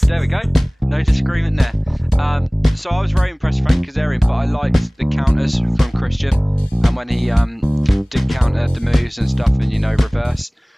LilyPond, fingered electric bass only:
\new Staff \with { instrumentName = "Fingered electric bass" } { \clef bass \time 4/4 \key f \dorian \tempo 4 = 115 f,,8. f,,8 r16 c,8 c,8 aes,,8 r16 aes,,16 ees,,16 e,,16 | f,,8. aes,,8 r16 aes,,8. r16 c,8 f,16 r16 bes,,16 a,,16 | bes,,8. bes,,8 r16 d,8 d,8 bes,,8 r16 bes,,16 f,,16 ges,,16 | g,,8. bes,,8 r16 bes,,8. r16 d,8 g,16 r16 c,16 e,,16 |
f,,8. f,,8 r16 c,8 c,8 aes,,8 r16 aes,,16 ees,,16 r16 | }